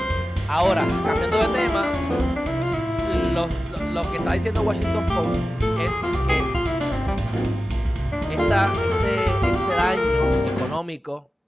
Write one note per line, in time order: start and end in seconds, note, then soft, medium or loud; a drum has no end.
0.00 0.27 C5 medium
0.10 0.35 F2 medium
0.10 kick soft
0.10 ride medium
0.36 0.62 G2 medium
0.36 kick soft
0.36 hi-hat pedal medium
0.36 ride medium
0.52 ride soft
0.62 0.88 A2 medium
0.62 0.78 E4 medium
0.62 kick soft
0.62 ride medium
0.78 0.88 F3 medium
0.78 0.88 G3 medium
0.78 0.88 A3 medium
0.78 0.88 C4 medium
0.78 0.88 E4 medium
0.78 0.93 F4 medium
0.88 1.14 F2 medium
0.88 1.07 G4 medium
0.88 kick soft
0.88 hi-hat pedal medium
0.88 ride medium
1.04 1.14 E3 medium
1.04 1.14 G3 medium
1.04 1.14 A#3 medium
1.04 1.14 D4 medium
1.04 1.14 G4 medium
1.04 1.19 A4 loud
1.15 1.40 E2 medium
1.15 1.31 A#4 medium
1.15 kick soft
1.15 ride medium
1.31 1.43 A4 loud
1.31 snare medium
1.41 1.67 D2 medium
1.41 1.67 E3 medium
1.41 1.67 G3 medium
1.41 1.67 A#3 medium
1.41 1.67 D4 medium
1.41 1.67 E4 medium
1.41 1.57 G4 medium
1.41 kick soft
1.41 hi-hat pedal medium
1.41 ride medium
1.58 1.71 F4 loud
1.67 1.93 C#2 medium
1.67 1.82 E4 medium
1.67 kick soft
1.67 ride medium
1.83 1.97 D4 medium
1.83 ride soft
1.93 2.19 E2 medium
1.93 2.10 C#4 medium
1.93 kick soft
1.93 hi-hat pedal medium
1.93 ride medium
2.02 snare soft
2.09 2.18 D3 medium
2.09 2.18 F3 medium
2.09 2.19 A3 medium
2.09 2.23 B3 medium
2.09 2.19 C4 medium
2.09 2.19 E4 medium
2.09 snare soft
2.19 2.34 D2 medium
2.19 2.35 C4 medium
2.19 kick soft
2.19 ride medium
2.35 2.48 D4 medium
2.35 muted upright bass stroke soft
2.46 2.71 C2 medium
2.46 2.64 E4 medium
2.46 kick soft
2.46 hi-hat pedal soft
2.46 ride medium
2.62 2.75 F4 medium
2.62 ride soft
2.72 2.97 A1 medium
2.72 3.51 E4 medium
2.72 kick soft
2.72 ride medium
2.98 3.23 D2 medium
2.98 kick soft
2.98 hi-hat pedal medium
2.98 ride medium
3.14 3.23 D3 medium
3.14 3.24 G3 medium
3.14 3.24 A#3 medium
3.14 3.24 C4 medium
3.14 3.24 E4 medium
3.14 kick medium
3.14 ride soft
3.24 3.39 C2 medium
3.24 kick soft
3.24 ride medium
3.39 muted upright bass stroke soft
3.50 3.65 A#1 medium
3.50 kick soft
3.50 hi-hat pedal medium
3.50 ride medium
3.66 muted upright bass stroke soft
3.66 ride soft
3.76 4.02 D2 medium
3.76 4.07 D4 medium
3.76 kick soft
3.76 ride medium
4.03 4.12 E2 medium
4.03 4.20 G4 medium
4.03 kick soft
4.03 hi-hat pedal medium
4.03 ride medium
4.11 4.19 C2 medium
4.18 4.28 A#1 medium
4.18 4.28 F3 medium
4.18 4.28 G3 medium
4.18 4.28 A3 medium
4.18 4.28 C4 medium
4.18 4.28 E4 medium
4.18 ride soft
4.28 4.54 F2 medium
4.28 kick soft
4.28 ride medium
4.55 4.80 G2 medium
4.55 4.94 F3 medium
4.55 4.94 G3 medium
4.55 4.94 A3 medium
4.55 4.94 C4 medium
4.55 4.94 E4 medium
4.55 kick soft
4.55 hi-hat pedal medium
4.55 ride medium
4.71 ride soft
4.81 5.07 F2 medium
4.81 5.07 E4 medium
4.81 kick soft
4.81 ride medium
5.07 5.33 A2 medium
5.07 5.19 G4 medium
5.07 kick soft
5.07 hi-hat pedal medium
5.07 ride medium
5.23 5.33 F3 medium
5.23 5.33 A3 medium
5.23 5.33 B3 medium
5.23 5.33 D4 medium
5.23 5.33 F4 medium
5.23 ride soft
5.33 5.59 B2 medium
5.33 kick soft
5.33 ride medium
5.60 5.85 A2 medium
5.60 5.78 A4 medium
5.60 kick soft
5.60 hi-hat pedal medium
5.60 ride medium
5.76 5.89 G4 medium
5.76 ride soft
5.86 6.12 E2 medium
5.86 6.02 G#4 medium
5.86 kick soft
5.86 ride medium
6.02 6.16 F4 medium
6.02 snare soft
6.13 6.38 C2 medium
6.13 6.29 G4 medium
6.13 kick soft
6.13 hi-hat pedal medium
6.13 ride medium
6.29 6.38 G3 medium
6.29 6.38 A3 medium
6.29 6.38 C4 medium
6.29 6.38 E4 medium
6.29 6.38 G4 medium
6.29 6.42 G#4 loud
6.29 ride soft
6.39 6.64 A1 medium
6.39 6.54 G4 medium
6.39 kick soft
6.39 ride medium
6.55 6.68 F4 medium
6.55 kick soft
6.65 6.90 F1 medium
6.65 6.80 E4 medium
6.65 kick soft
6.65 hi-hat pedal medium
6.65 ride medium
6.80 6.93 D4 medium
6.80 snare soft
6.80 ride medium
6.91 7.16 G1 medium
6.91 7.07 C4 medium
6.91 kick soft
6.91 snare soft
7.07 7.14 G3 medium
7.07 kick medium
7.17 7.43 A1 medium
7.17 kick soft
7.17 hi-hat pedal medium
7.17 ride medium
7.26 snare soft
7.33 7.42 F#3 medium
7.33 7.42 A#3 medium
7.33 7.43 C4 medium
7.33 7.43 D#4 medium
7.33 7.43 F4 medium
7.33 snare soft
7.33 ride soft
7.43 7.69 G#1 medium
7.43 kick soft
7.43 ride medium
7.70 7.95 A#1 medium
7.70 kick soft
7.70 hi-hat pedal medium
7.70 ride medium
7.85 kick soft
7.85 ride soft
7.95 8.04 C2 medium
7.95 kick soft
7.95 ride medium
8.04 8.12 G#1 medium
8.12 8.21 F#1 medium
8.12 8.25 D4 medium
8.21 8.47 D#2 medium
8.21 8.38 D#4 medium
8.21 kick soft
8.21 hi-hat pedal medium
8.21 ride medium
8.37 8.47 G3 medium
8.37 8.47 A#3 medium
8.37 8.47 D4 medium
8.37 8.47 F4 medium
8.37 8.53 F4 loud
8.37 8.47 A4 medium
8.37 ride soft
8.48 8.73 G2 medium
8.48 8.65 E4 medium
8.48 kick soft
8.48 ride medium
8.64 8.80 G4 loud
8.64 snare medium
8.74 8.99 F2 medium
8.74 kick soft
8.74 hi-hat pedal medium
8.74 ride medium
8.78 8.93 A#4 medium
8.89 9.04 A4 medium
8.89 snare soft
9.00 9.25 A2 medium
9.00 9.17 A#4 loud
9.00 kick soft
9.00 ride medium
9.17 9.30 A4 medium
9.26 9.52 G2 medium
9.26 9.43 G4 medium
9.26 kick soft
9.26 hi-hat pedal medium
9.26 ride medium
9.42 9.51 G3 medium
9.42 9.52 B3 medium
9.42 9.52 D4 medium
9.42 9.52 E4 medium
9.42 9.57 F4 medium
9.42 9.52 F#4 medium
9.42 kick medium
9.42 ride soft
9.52 9.67 E2 medium
9.52 9.72 G4 medium
9.52 kick soft
9.52 ride medium
9.67 9.84 G#4 loud
9.67 muted upright bass stroke soft
9.79 10.04 D2 medium
9.79 9.96 A4 medium
9.79 kick soft
9.79 hi-hat pedal medium
9.79 ride medium
9.95 10.49 A#4 loud
9.95 ride soft
10.04 10.30 C2 medium
10.04 kick soft
10.04 ride medium
10.21 10.55 A#3 medium
10.21 10.55 C4 medium
10.21 10.55 D4 medium
10.21 10.55 E4 medium
10.21 10.56 G4 medium
10.30 10.56 G2 loud
10.30 snare soft
10.30 hi-hat pedal medium
10.47 snare medium
10.57 snare medium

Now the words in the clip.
ahora, cambiando de tema, lo, que está diciendo Washington Post es que esta, este, este daño económico